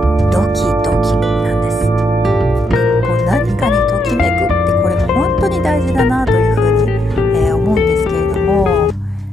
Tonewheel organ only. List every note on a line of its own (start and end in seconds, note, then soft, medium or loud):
0.00 2.67 D4 medium
0.00 2.67 F4 medium
0.00 2.67 A4 medium
0.00 2.67 D5 medium
2.69 6.22 G#3 medium
2.69 6.23 D4 medium
2.69 6.22 F4 medium
2.69 6.23 A#4 medium
6.26 8.90 G3 medium
6.26 8.90 A#3 medium
6.26 8.90 C#4 medium
6.26 8.90 A4 medium